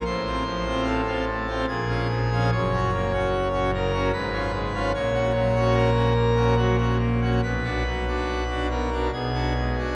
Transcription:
<<
  \new Staff \with { instrumentName = "Pipe organ" } { \time 3/4 \key bes \minor \tempo 4 = 73 << { c''4 a'4 aes'4 | \key fis \major cis''4. ais'8 b'4 | cis''4 ais'4 fis'4 | b'4. ais'8 gis'4 | } \\ { a,16 <c' f'>16 f16 <c' f'>8 <c' f'>16 a16 <c' f'>16 bes,16 <des' f'>16 f16 <des' f'>16 | fis,16 <cis' fis'>16 ais16 <cis' fis'>8 <cis' fis'>16 cis16 <cis' fis'>16 gis,16 <cis' eis'>16 gis16 <cis' eis'>16 | ais,16 <cis' fis'>16 fis16 <cis' fis'>8 <cis' fis'>16 ais16 <cis' fis'>16 fis16 <cis' fis'>16 ais16 <cis' fis'>16 | b,16 <d' fis'>16 fis16 <d' fis'>8 <d' fis'>16 b16 <d' fis'>16 b,16 <d' fis'>16 gis16 <d' fis'>16 | } >> }
  \new Staff \with { instrumentName = "Pipe organ" } { \clef bass \time 3/4 \key bes \minor a,,2 bes,,4 | \key fis \major fis,,2 gis,,4 | ais,,2. | b,,2 b,,4 | }
>>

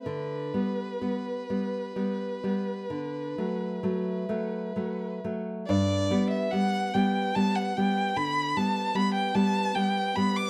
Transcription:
<<
  \new Staff \with { instrumentName = "Violin" } { \time 12/8 \key g \major \tempo 4. = 47 b'1~ b'4. r8 | d''8. e''16 fis''8 g''8 a''16 fis''16 g''8 b''8 a''8 b''16 g''16 a''8 g''8 b''16 d'''16 | }
  \new Staff \with { instrumentName = "Nylon-string guitar" } { \clef bass \time 12/8 \key g \major d8 <g b>8 <g b>8 <g b>8 <g b>8 <g b>8 d8 <fis a>8 <fis a>8 <fis a>8 <fis a>8 <fis a>8 | g,8 <g b>8 <g b>8 <g b>8 <g b>8 <g b>8 d8 <g b>8 <g b>8 <g b>8 <g b>8 <g b>8 | }
>>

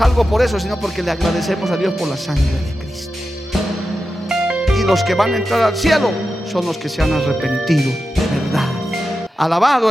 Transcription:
<<
  \new Staff \with { instrumentName = "Electric slide guitar" } { \time 12/8 \key d \minor \tempo 4. = 52 g''8 g''4 g''8 d''2. r8 f''16 c''16 | g'16 f''16 c''16 g'16 g'4 r4 c''8 d''8 g''4 c'''8 f''8 | }
  \new Staff \with { instrumentName = "Tonewheel organ" } { \time 12/8 \key d \minor <f' c'' d''>1. | <g' bes' f''>1. | }
  \new Staff \with { instrumentName = "Upright bass" } { \clef bass \time 12/8 \key d \minor d,4. e,4. d,4. f,4. | g,4. a,4. bes,4. f,4. | }
  \new DrumStaff \with { instrumentName = "Drums" } \drummode { \time 12/8 <hh bd>4 hh8 <hh sn>4 hh8 <hh bd>4 hh8 <hh sn>4 hh8 | <hh bd>4 hh8 <hh sn>4 hh8 <hh bd>4 hh8 <hh sn>4 <hh sn>8 | }
>>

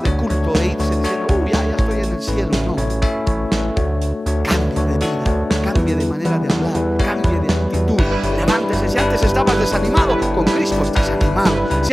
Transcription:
<<
  \new Staff \with { instrumentName = "Analog polysynth" } { \time 4/4 \key g \lydian \tempo 4 = 121 r1 | r1 | r1 | r1 |
r16 <g e' b'>16 r8 <g e' b'>16 r4. r16 <g e' b'>8 r8 | r16 <g e' b'>16 r8 <g e' b'>16 r4. r16 <g e' b'>8 r8 | }
  \new Staff \with { instrumentName = "Tine electric piano" } { \time 4/4 \key g \lydian <a d' fis' cis''>8 <a d' fis' cis''>8 <a d' fis' b'>8 <a d' fis' cis''>8 <a d' fis' cis''>8 <a d' fis' cis''>8 <a d' fis' cis''>8 <a cis' e' cis''>8~ | <a cis' e' cis''>8 <a cis' e' b'>8 <a cis' e' fis'>8 <a cis' e' cis''>8 <a cis' e' e''>8 <a cis' e' cis''>8 <a cis' e' b'>8 <a d' fis' cis''>8~ | <a d' fis' cis''>8 <a d' fis' cis''>8 <a d' fis' b'>8 <a d' fis' cis''>8 <a d' fis' a'>8 <a d' fis' cis''>8 <a d' fis' cis''>8 <g b e' b'>8~ | <g b e' b'>8 <g b e' b'>8 <g b e' a'>8 <g b e' b'>8 <g b e' cis''>8 <g b e' b'>8 <g b e' b'>8 <g b e' fis'>8 |
<g d' e' b'>8 <g d' e' cis''>8 <g d' e' b'>8 <g d' e' fis'>8 <g d' e' b'>8 <g d' e' b'>8 <g d' e' b'>8 <g d' e' cis''>8 | <g d' e' a'>8 <g d' e' b'>8 <g d' e' g'>8 <g d' e' d''>8 <g d' e' b'>8 <g d' e' b'>8 <g d' e' b'>8 <g d' e' b'>8 | }
  \new Staff \with { instrumentName = "French horn section" } { \time 4/4 \key g \lydian r1 | r1 | r1 | r1 |
<d g b e' g'>1~ | <d g b e' g'>1 | }
  \new Staff \with { instrumentName = "Analog synth bass" } { \clef bass \time 4/4 \key g \lydian d,8 d,8 d,8 d,8. r16 d,8 d,8 a,,8~ | a,,8 a,,8 a,,8 a,,8. r16 a,,8 a,,8 d,8~ | d,8 d,8 d,8 d,8. r16 d,8 d,8 e,8~ | e,8 e,8 e,8 e,8. r16 e,8 e,8 e,8 |
g,,8 g,,8. r16 g,,8 g,,8 g,,8 g,,8 fis,,8 | g,,8 g,,8. r16 g,,8 g,,8 g,,8 g,,8 cis,8 | }
  \new DrumStaff \with { instrumentName = "Drums" } \drummode { \time 4/4 <hh bd>8 hh8 <hh sn>8 hh16 hh16 hh8 <hh bd>8 <hh sn>8 <hh bd>16 hh16 | hh8 hh8 <hh sn>8 hh16 hh16 <hh bd>8 <hh bd>8 <hh sn>8 <hh bd>8 | hh8 hh8 <hh sn>8 hh8 hh8 <hh bd>8 <hh sn>8 <hh bd>16 hh16 | hh8 hh8 <hh sn>8 hh8 <hh bd>8 <hh bd>8 <hh sn>8 hh8 |
<cymc bd>8 hh8 <hh sn tamb>8 hh8 hh8 <hh bd>8 <hh sn tamb>8 hh16 hh16 | <hh bd>8 hh8 <hh sn tamb>8 hh16 hh16 <hh bd>8 <hh bd>8 <hh sn tamb>8 hh8 | }
>>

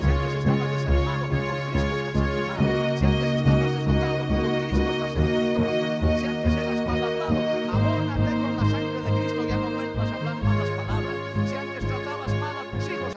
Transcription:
<<
  \new Staff \with { instrumentName = "Violin section" } { \time 6/8 \key des \major \tempo 4. = 47 des''8 des''8 des''8 des''8 des''8 des''8 | ees''8 ees''8 ees''8 ees''8 ees''8 ees''8 | ees''8 ees''8 ees''8 ees''8 ees''8 ees''8 | c''8 c''8 c''8 c''8 c''8 c''8 |
des''8 des''8 des''8 des''8 des''8 des''8 | }
  \new Staff \with { instrumentName = "Harp" } { \time 6/8 \key des \major des16 aes16 des'16 f'16 aes'16 f'16 aes'16 f'16 aes'16 f'16 des'16 aes16 | des16 des'16 bes16 ees'16 ges'16 ees'16 ges'16 ees'16 ges'16 ees'16 bes16 des'16 | ees16 bes16 ees'16 ges'16 bes'16 ges'16 bes'16 ges'16 bes'16 ges'16 ees'16 bes16 | aes,16 ees16 c'16 ees'16 bes'16 ees'16 bes'16 ees'16 bes'16 ees'16 c'16 ees16 |
aes,16 aes16 des'16 f'16 aes'16 f'16 aes'16 f'16 aes'16 f'16 des'16 aes16 | }
  \new Staff \with { instrumentName = "Viola section" } { \time 6/8 \key des \major <aes f'>8 <aes f'>8 <aes f'>8 <aes f'>8 <aes f'>8 <aes f'>8 | <bes ges'>8 <bes ges'>8 <bes ges'>8 <bes ges'>8 <bes ges'>8 <bes ges'>8 | <bes ges'>8 <bes ges'>8 <bes ges'>8 <bes ges'>8 <bes ges'>8 <bes ges'>8 | <bes ees'>8 <bes ees'>8 <bes ees'>8 <bes ees'>8 <bes ees'>8 <bes ees'>8 |
<aes f'>8 <aes f'>8 <aes f'>8 <aes f'>8 <aes f'>8 <aes f'>8 | }
  \new Staff \with { instrumentName = "Cello section" } { \clef bass \time 6/8 \key des \major des,8 des,8 des,8 des,8 des,8 des,8 | des,8 des,8 des,8 des,8 des,8 des,8 | ees,8 ees,8 ees,8 ees,8 ees,8 ees,8 | aes,8 aes,8 aes,8 aes,8 aes,8 aes,8 |
aes,8 aes,8 aes,8 aes,8 aes,8 aes,8 | }
  \new Staff \with { instrumentName = "Double bass section" } { \clef bass \time 6/8 \key des \major des,8 des,8 des,8 des,8 des,8 des,8 | des,8 des,8 des,8 des,8 des,8 des,8 | ees,8 ees,8 ees,8 ees,8 ees,8 ees,8 | aes,,8 aes,,8 aes,,8 aes,,8 aes,,8 aes,,8 |
aes,,8 aes,,8 aes,,8 aes,,8 aes,,8 aes,,8 | }
>>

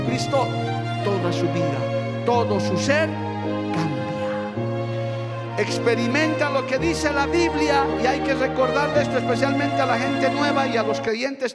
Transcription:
<<
  \new Staff \with { instrumentName = "Violin section" } { \time 6/8 \key bes \dorian \tempo 4. = 54 f''8. g''16 f''16 ees''16 des''4. | c''4 bes'8 c''4. | des''4 c''16 bes'16 c''4. | bes'4. des''8 r8 ees''8 |
f''2. | }
  \new Staff \with { instrumentName = "Viola section" } { \time 6/8 \key bes \dorian bes'4. ees'8 f'8 g'8 | aes'4. ees'8 f'8 ees'8 | des'4. f'8 g'8 aes'8 | g'8 f'8 g'8 bes'4. |
des''2. | }
  \new Staff \with { instrumentName = "Violin section" } { \time 6/8 \key bes \dorian f'2. | aes'2. | f'2. | g'2. |
des'4. f'8 ees'8 des'8 | }
  \new Staff \with { instrumentName = "Harp" } { \time 6/8 \key bes \dorian bes,8 des'8 f'8 des'8 bes8 f'8 | aes,8 ees'8 aes'8 ees'8 c'8 aes'8 | bes,8 des'8 f'8 des'8 bes8 f'8 | ees8 g'8 bes'8 g'8 ees'8 bes'8 |
bes,8 des'8 bes'8 des'8 bes8 bes'8 | }
  \new Staff \with { instrumentName = "Grand piano" } { \time 6/8 \key bes \dorian bes,4. <bes des' f'>4. | aes,4. <c' ees' aes'>4. | bes,4. <bes des' f'>4. | ees,4. <bes ees' g'>4. |
bes,4. <bes des' bes'>4. | }
  \new Staff \with { instrumentName = "Cello section" } { \clef bass \time 6/8 \key bes \dorian bes,2. | aes,2. | bes,2. | ees2. |
bes,2. | }
>>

